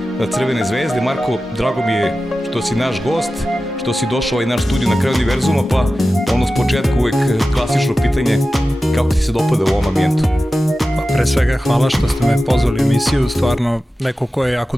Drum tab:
CC |----------------|----------------|x---------------|----------------|
HH |----------------|----------------|x-o-x-o-x-o-x-o-|x-o-x-o-x-o-x-o-|
SH |----------------|----------------|xxxxxxxxxxxxxxxx|xxxxxxxxxxxxxxxx|
CP |----------------|----------------|----xx------x---|----xx------x---|
BD |----------------|----------------|o---o---o---o---|o---o---o---o---|

CC |----------------|----------------|
HH |x-o-x-o-x-o-x-o-|x-o-x-o-x-o-x-o-|
SH |xxxxxxxxxxxxxxxx|xxxxxxxxxxxxxxxx|
CP |----xx------x---|----xx------x---|
BD |o---o---o---o---|o---o---o---o---|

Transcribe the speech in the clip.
Crvene zvezde. Marko, drago mi je što si naš gost, što si došao ovaj naš studiju na kraju univerzuma, pa ono s početka uvek klasično pitanje kako ti se dopada u ovom ambijentu? Pa pre svega hvala što ste me pozvali u emisiju, stvarno neko ko je jako